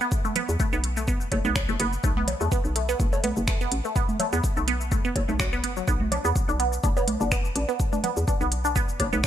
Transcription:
0.01 synth arpeggio sound B3, cabasa
0.12 kick, cabasa
0.25 synth arpeggio sound A3, high conga, cabasa
0.36 synth arpeggio sound B3, closed hi-hat, low conga
0.49 fm bass E2, cabasa
0.60 synth arpeggio sound A3, kick, cabasa
0.73 fm bass B1, synth arpeggio sound B3, cabasa
0.84 closed hi-hat
0.97 synth arpeggio sound A3, cabasa
1.08 fm bass F#1, synth arpeggio sound B3, kick, cabasa
1.21 cabasa
1.32 fm bass F#1, synth arpeggio sound A3, kick, closed hi-hat, high bongo
1.45 fm bass B1, synth arpeggio sound B3, high conga, cabasa
1.56 finger snap, kick, high bongo, cabasa
1.69 fm bass F#1, synth arpeggio sound A3, cabasa
1.80 fm bass F#1, synth arpeggio sound B3, closed hi-hat
1.93 cabasa
2.04 fm bass B1, synth arpeggio sound A3, kick, cabasa
2.17 synth arpeggio sound B3, high conga
2.28 closed hi-hat, high bongo, low conga
2.41 fm bass E2, synth arpeggio sound A3, cabasa
2.52 synth arpeggio sound B3, kick, cabasa
2.65 fm bass B1, cabasa
2.76 synth arpeggio sound A3, closed hi-hat
2.89 synth arpeggio sound B3, cabasa
3.00 fm bass F#1, kick, cabasa
3.13 synth arpeggio sound A3, high bongo, cabasa
3.24 fm bass B1, synth arpeggio sound B3, closed hi-hat, high conga
3.37 fm bass F#1, cabasa
3.48 synth arpeggio sound A3, finger snap, kick, cabasa
3.61 synth arpeggio sound B3, cabasa
3.72 fm bass A1, closed hi-hat
3.85 synth arpeggio sound A3, cabasa
3.96 synth arpeggio sound B3, kick, cabasa
4.09 high conga, cabasa
4.20 synth arpeggio sound A3, closed hi-hat, high bongo, low conga
4.33 fm bass E2, synth arpeggio sound B3, cabasa
4.44 kick, cabasa
4.57 fm bass B1, synth arpeggio sound A3, cabasa
4.68 synth arpeggio sound B3, closed hi-hat
4.81 cabasa
4.92 fm bass F#1, synth arpeggio sound A3, kick, cabasa
5.05 synth arpeggio sound B3, cabasa
5.16 fm bass F#1, kick, closed hi-hat, high bongo
5.29 fm bass B1, synth arpeggio sound A3, high conga, cabasa
5.40 synth arpeggio sound F#4, finger snap, kick, high bongo, cabasa
5.53 synth arpeggio sound B3, cabasa
5.64 fm bass F#1, synth arpeggio sound B3, closed hi-hat
5.77 synth arpeggio sound F#3, cabasa
5.88 fm bass B1, synth arpeggio sound B3, kick, cabasa
6.01 high conga
6.12 synth arpeggio sound D4, closed hi-hat, high bongo, low conga
6.25 fm bass E2, synth arpeggio sound B3, cabasa
6.36 kick, cabasa
6.49 fm bass B1, synth arpeggio sound D4, cabasa
6.60 synth arpeggio sound B3, closed hi-hat
6.73 cabasa
6.84 fm bass F#1, synth arpeggio sound D4, kick, cabasa
6.97 synth arpeggio sound B3, high bongo, cabasa
7.08 fm bass B1, closed hi-hat, high conga
7.21 fm bass F#1, synth arpeggio sound D4, cabasa
7.32 synth arpeggio sound B3, finger snap, kick, cabasa
7.45 cabasa
7.56 fm bass A1, synth arpeggio sound D4, closed hi-hat
7.69 synth arpeggio sound B3, cabasa
7.80 kick, cabasa
7.93 synth arpeggio sound D4, high conga, cabasa
8.04 synth arpeggio sound B3, closed hi-hat, low conga
8.17 fm bass E2, cabasa
8.28 synth arpeggio sound D4, kick, cabasa
8.41 fm bass B1, synth arpeggio sound B3, cabasa
8.52 closed hi-hat
8.65 synth arpeggio sound D4, cabasa
8.76 fm bass F#1, synth arpeggio sound B3, kick, cabasa
8.89 cabasa
9.00 fm bass F#1, synth arpeggio sound D4, kick, closed hi-hat, high bongo
9.13 fm bass B1, synth arpeggio sound B3, high conga, cabasa
9.24 finger snap, kick, high bongo, cabasa

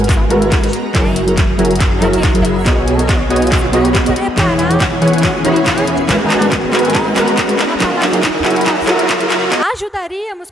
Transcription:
Already playing: detuned saw bass G#1, supersaw synth G#3 F#4 A#4 B4 G#5, ambient pad G#3 B3 F#4 A#5, riser
0.04 closed hi-hat
0.09 kick, clap, closed hi-hat
0.29 detuned saw bass G#1, tine electric piano G#3 F#4 A#4 B4, supersaw synth G#3 F#4 A#4 B4 A#5, closed hi-hat
0.42 closed hi-hat
0.52 kick, clap, closed hi-hat
0.62 tine electric piano G#3 F#4 A#4 B4, closed hi-hat
0.73 ambient pad F#3 E4 G#4, closed hi-hat
0.94 detuned saw bass F#1, tine electric piano F#3 E4 G#4 A#4, supersaw synth F#3 F#4 A#4 E5 G#5, kick, clap, closed hi-hat
1.16 closed hi-hat
1.27 tine electric piano F#3 E4 G#4 A#4, closed hi-hat
1.37 kick, clap, closed hi-hat
1.58 detuned saw bass F#1, tine electric piano F#3 E4 G#4 A#4, supersaw synth F#3 F#4 A#4 E5 G#5, closed hi-hat
1.65 closed hi-hat
1.71 closed hi-hat
1.75 closed hi-hat
1.80 kick, clap, closed hi-hat
2.01 detuned saw bass F#1, tine electric piano F#3 E4 G#4 A#4, supersaw synth F#3 F#4 A#4 E5 A#5, closed hi-hat
2.13 closed hi-hat
2.23 kick, clap, closed hi-hat
2.34 tine electric piano F#3 E4 G#4 A#4, closed hi-hat
2.45 closed hi-hat
2.65 detuned saw bass B1, ambient pad G#3 B3 D#4, tine electric piano B3 F#4 G#4 D#5, supersaw synth B3 F#4 C#5 D#5 G#5, kick, clap, closed hi-hat
2.88 closed hi-hat
2.98 tine electric piano B3 F#4 G#4 D#5, closed hi-hat
3.09 kick, clap, closed hi-hat
3.29 detuned saw bass B1, tine electric piano B3 F#4 G#4 D#5, supersaw synth B3 F#4 C#5 D#5 G#5, closed hi-hat
3.36 closed hi-hat
3.42 closed hi-hat
3.47 closed hi-hat
3.52 kick, clap, closed hi-hat
3.72 detuned saw bass B1, tine electric piano B3 F#4 G#4 D#5, supersaw synth B3 F#4 C#5 D#5 B5, closed hi-hat
3.85 closed hi-hat
3.95 kick, clap, closed hi-hat
4.05 tine electric piano B3 F#4 G#4 D#5, closed hi-hat
4.16 ambient pad E3 C#4 G#4, closed hi-hat
4.36 detuned saw bass E1, tine electric piano E3 E4 G#4 C#5, supersaw synth E3 E4 C#5 F#5 G#5, kick, clap, closed hi-hat
4.59 closed hi-hat
4.70 tine electric piano E3 E4 G#4 C#5, closed hi-hat
4.80 kick, clap, closed hi-hat
5.01 detuned saw bass E1, tine electric piano E3 E4 G#4 C#5, supersaw synth E3 E4 C#5 F#5 G#5, closed hi-hat
5.08 closed hi-hat
5.13 closed hi-hat
5.18 closed hi-hat
5.23 kick, clap, closed hi-hat
5.44 detuned saw bass E1, tine electric piano E3 E4 G#4 C#5, supersaw synth E3 E4 C#5 F#5 B5, closed hi-hat
5.56 closed hi-hat
5.66 kick, clap, closed hi-hat
5.77 tine electric piano E3 E4 G#4 C#5, closed hi-hat
5.87 closed hi-hat
6.08 detuned saw bass G#1, tine electric piano G#3 F#4 A#4 B4, ambient pad G#3 B3 F#4 A#5, supersaw synth G#3 F#4 A#4 B4 G#5, kick, clap, closed hi-hat
6.30 clap, closed hi-hat
6.41 tine electric piano G#3 F#4 A#4 B4, closed hi-hat
6.52 kick, clap, closed hi-hat
6.72 detuned saw bass G#1, tine electric piano G#3 F#4 A#4 B4, supersaw synth G#3 F#4 A#4 B4 G#5, clap, closed hi-hat
6.79 closed hi-hat
6.85 closed hi-hat
6.90 closed hi-hat
6.95 kick, clap, closed hi-hat
7.15 detuned saw bass G#1, tine electric piano G#3 F#4 A#4 B4, supersaw synth G#3 F#4 A#4 B4 A#5, clap, closed hi-hat
7.28 closed hi-hat
7.37 kick, clap, closed hi-hat
7.48 tine electric piano G#3 F#4 A#4 B4, closed hi-hat
7.59 ambient pad F#3 E4 G#4 A#4, clap, closed hi-hat
7.79 detuned saw bass F#1, tine electric piano F#3 E4 G#4 A#4, supersaw synth F#3 F#4 A#4 E5 G#5, kick, clap, closed hi-hat
8.02 clap, closed hi-hat
8.12 tine electric piano F#3 E4 G#4 A#4, closed hi-hat
8.23 kick, clap, closed hi-hat
8.44 detuned saw bass F#1, tine electric piano F#3 E4 G#4 A#4, supersaw synth F#3 F#4 A#4 E5 G#5, clap, closed hi-hat
8.50 closed hi-hat
8.56 closed hi-hat
8.61 closed hi-hat
8.66 kick, clap, closed hi-hat
8.87 detuned saw bass F#1, tine electric piano F#3 E4 G#4 A#4, supersaw synth F#3 F#4 A#4 E5 A#5, clap, closed hi-hat
8.99 closed hi-hat
9.09 kick, clap, closed hi-hat
9.20 tine electric piano F#3 E4 G#4 A#4, closed hi-hat
9.30 clap, closed hi-hat
9.51 detuned saw bass B1, ambient pad G#3 B3 D#4, tine electric piano B3 F#4 G#4 D#5, supersaw synth B3 F#4 C#5 D#5 G#5, kick, clap, closed hi-hat

